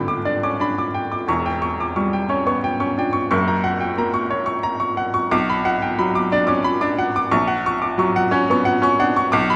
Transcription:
0.00 1.22 G1 medium
0.00 1.23 G2 medium
0.00 0.17 D3 soft
0.00 0.94 G5 soft
0.00 1.30 A5 soft
0.00 0.61 B5 soft
0.00 0.08 D6 medium
0.08 0.35 D6 medium
0.25 0.52 D4 soft
0.25 0.52 D5 soft
0.43 0.60 C#4 soft
0.43 0.70 D6 medium
0.60 0.87 D4 medium
0.60 0.87 B5 soft
0.78 1.04 D6 soft
0.94 1.21 G5 soft
1.12 1.28 D6 soft
1.28 3.29 E1 medium
1.28 3.29 E2 medium
1.28 1.55 C#6 medium
1.46 1.73 G5 soft
1.62 1.89 C#6 medium
1.80 1.97 D6 soft
1.96 2.24 G3 soft
1.96 2.23 C#6 medium
2.13 2.41 G5 medium
2.29 2.57 C#4 medium
2.29 2.57 C#5 medium
2.46 2.64 B3 soft
2.46 2.74 C#6 medium
2.64 2.92 G5 medium
2.80 3.08 C#4 soft
2.80 3.08 C#6 medium
2.98 3.15 D4 soft
2.98 3.26 G5 soft
3.13 3.29 C#6 medium
3.31 5.28 F#1 medium
3.31 5.28 F#2 medium
3.31 3.59 C#6 medium
3.48 3.75 A#5 medium
3.64 3.92 F#5 medium
3.80 3.98 G5 soft
3.98 4.25 A#3 soft
3.98 4.25 A#5 medium
4.14 4.41 C#6 medium
4.30 4.58 C#5 medium
4.46 4.74 C#6 medium
4.63 4.91 A#5 medium
4.80 5.08 C#6 medium
4.97 5.25 F#5 medium
5.14 5.32 C#6 medium
5.31 7.28 B1 medium
5.31 5.59 D6 medium
5.50 5.77 B5 medium
5.65 5.93 F#5 medium
5.82 6.00 G5 soft
5.99 6.27 F#3 medium
5.99 6.27 B5 medium
6.15 6.43 D6 medium
6.32 6.60 D4 medium
6.32 6.60 D5 medium
6.47 6.66 C#4 medium
6.47 6.75 D6 medium
6.64 6.92 B5 medium
6.81 7.09 D4 medium
6.81 7.09 D6 medium
6.98 7.25 F#5 medium
7.16 7.32 D6 medium
7.32 9.28 A#1 medium
7.32 7.58 C#6 medium
7.48 7.74 F#5 medium
7.66 7.92 C#6 medium
7.82 7.98 D6 medium
7.98 8.25 F#3 medium
7.98 8.25 C#6 medium
8.16 8.42 F#5 medium
8.31 8.59 C#4 medium
8.31 8.58 C#5 medium
8.50 8.66 B3 medium
8.50 8.76 C#6 medium
8.65 8.92 F#5 medium
8.82 9.09 C#4 medium
8.82 9.10 C#6 medium
8.99 9.16 D4 medium
8.99 9.27 F#5 medium
9.16 9.33 C#6 medium
9.32 9.55 B1 medium
9.32 9.55 D6 medium
9.50 9.55 B5 medium

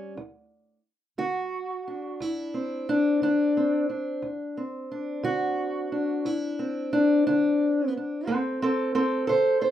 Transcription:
0.00 0.18 G3 soft
0.00 0.13 C#4 soft
0.17 0.78 D2 medium
1.18 1.79 D3 medium
1.18 2.22 F#4 loud
1.88 2.89 D4 soft
2.20 2.81 D2 medium
2.20 2.88 E4 medium
2.54 3.57 C4 soft
2.89 3.22 D4 medium
3.22 3.82 D3 medium
3.22 3.88 D4 medium
3.57 4.25 C4 soft
3.90 4.60 D4 soft
4.22 4.83 D2 medium
4.57 6.59 C4 soft
4.92 5.92 D4 soft
5.23 5.84 D3 medium
5.23 6.26 F#4 loud
5.92 6.92 D4 soft
6.25 6.85 D2 medium
6.25 6.92 E4 medium
6.59 8.27 C4 medium
6.93 7.25 D4 medium
7.27 7.88 D3 medium
7.27 7.93 D4 medium
7.97 8.29 D4 soft
8.27 8.88 D2 medium
8.27 8.60 C4 medium
8.27 8.61 A4 medium
8.62 8.94 C4 medium
8.62 8.94 A4 medium
8.95 9.28 C4 medium
8.95 9.26 A4 medium
9.27 9.71 D3 medium
9.27 9.60 A4 medium
9.27 9.61 C5 medium
9.61 9.71 A4 medium
9.61 9.71 C5 medium

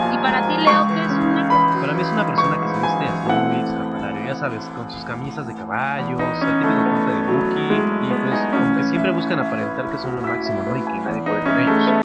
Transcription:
0.00 0.64 D#2 medium
0.00 0.38 A#2 medium
0.00 0.47 F3 medium
0.00 0.70 G3 soft
0.00 0.70 A#3 medium
0.00 0.70 D#4 medium
0.00 0.67 G#5 loud
0.00 0.70 A#5 medium
0.00 0.70 C6 loud
0.00 0.67 C#6 loud
0.25 0.47 G#2 soft
0.47 0.68 F3 medium
0.67 3.26 C#2 medium
0.67 1.50 C#6 loud
0.89 1.22 E3 medium
1.10 1.43 C#4 medium
1.31 1.64 D#4 medium
1.50 1.85 E3 medium
1.50 2.38 B5 medium
1.74 1.95 F#3 soft
1.94 2.29 E3 medium
2.17 2.52 D#4 medium
2.38 2.75 E3 soft
2.38 2.83 C#6 medium
2.62 2.98 G#2 soft
2.83 3.07 F#2 soft
2.83 3.30 G#5 medium
3.08 3.26 E3 soft
3.26 5.92 A1 medium
3.26 5.93 E3 soft
3.26 5.93 C4 soft
3.26 5.94 E4 soft
3.26 5.94 A4 soft
3.26 5.09 F#5 medium
5.98 8.50 E2 medium
6.19 6.42 D#4 medium
6.19 6.56 B4 soft
6.41 6.64 C#4 medium
6.41 6.78 D#5 soft
6.63 6.86 A3 medium
6.63 7.00 E4 soft
6.85 7.28 B3 medium
6.85 7.21 D#5 soft
7.09 7.42 B4 soft
7.28 7.70 F#3 medium
7.28 7.62 E4 soft
7.51 7.71 F#4 soft
7.70 8.12 G#3 medium
7.70 8.04 E4 soft
7.92 8.25 D#5 soft
8.11 8.32 B3 medium
8.11 8.45 B4 soft
8.31 8.53 D#4 medium
8.31 8.54 G#5 soft
8.53 11.04 A1 medium
8.53 10.66 C#4 medium
8.76 9.10 B4 soft
8.97 9.31 E5 soft
9.18 9.52 E4 soft
9.40 9.74 E5 soft
9.61 9.95 B4 soft
9.82 10.16 E4 soft
10.03 10.25 F#4 soft
10.24 10.58 E4 soft
10.24 11.03 E6 soft
10.24 11.05 B6 soft
10.46 10.79 E5 soft
10.67 10.99 B4 soft
10.87 11.08 G#5 soft
11.06 12.02 E2 medium
11.26 11.47 D#4 medium
11.26 11.60 B4 soft
11.45 11.67 C#4 medium
11.45 11.80 E5 soft
11.67 11.88 A3 medium
11.67 12.01 G#4 soft
11.87 12.02 B3 medium
11.87 12.02 E5 soft

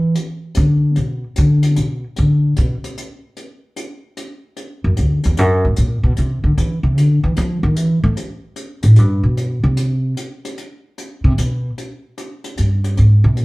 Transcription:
0.00 0.14 E3 loud
0.15 closed hi-hat soft
0.55 0.94 D3 medium
0.55 closed hi-hat medium
0.96 1.23 B2 medium
0.96 closed hi-hat soft
1.36 1.75 D3 medium
1.36 closed hi-hat soft
1.62 closed hi-hat medium
1.76 2.03 B2 medium
1.76 closed hi-hat soft
2.16 2.55 D3 medium
2.16 closed hi-hat soft
2.56 2.74 B2 medium
2.56 closed hi-hat soft
2.84 closed hi-hat soft
2.98 closed hi-hat soft
3.37 closed hi-hat soft
3.76 closed hi-hat soft
4.17 closed hi-hat soft
4.57 closed hi-hat soft
4.84 4.97 F#2 medium
4.97 5.24 D2 medium
4.97 closed hi-hat soft
5.23 5.39 E2 medium
5.23 closed hi-hat soft
5.37 5.64 F#2 medium
5.37 closed hi-hat medium
5.65 5.77 G#2 medium
5.76 6.03 A#2 medium
5.76 closed hi-hat soft
6.03 6.16 B2 medium
6.17 6.43 C3 medium
6.17 closed hi-hat soft
6.44 6.57 D3 medium
6.57 6.83 E3 medium
6.57 closed hi-hat soft
6.83 6.98 C3 medium
6.97 7.23 D3 medium
6.97 closed hi-hat soft
7.24 7.37 E3 medium
7.36 7.63 F3 loud
7.36 closed hi-hat soft
7.63 7.77 D#3 loud
7.76 8.03 E3 medium
7.76 closed hi-hat soft
8.04 8.12 A3 loud
8.17 closed hi-hat soft
8.56 closed hi-hat soft
8.83 8.98 A2 medium
8.83 closed hi-hat soft
8.96 9.23 G2 medium
8.96 closed hi-hat soft
9.23 9.61 B2 medium
9.37 closed hi-hat soft
9.64 10.13 C3 loud
9.77 closed hi-hat medium
10.17 closed hi-hat medium
10.45 closed hi-hat soft
10.58 closed hi-hat soft
10.98 closed hi-hat soft
11.24 11.37 C3 loud
11.38 11.69 B2 medium
11.38 closed hi-hat medium
11.78 closed hi-hat soft
12.18 closed hi-hat soft
12.44 closed hi-hat soft
12.57 12.95 G2 medium
12.57 closed hi-hat soft
12.84 closed hi-hat soft
12.97 13.23 G#2 medium
12.97 closed hi-hat soft
13.24 13.38 C3 loud
13.37 13.44 A#2 medium
13.37 closed hi-hat soft

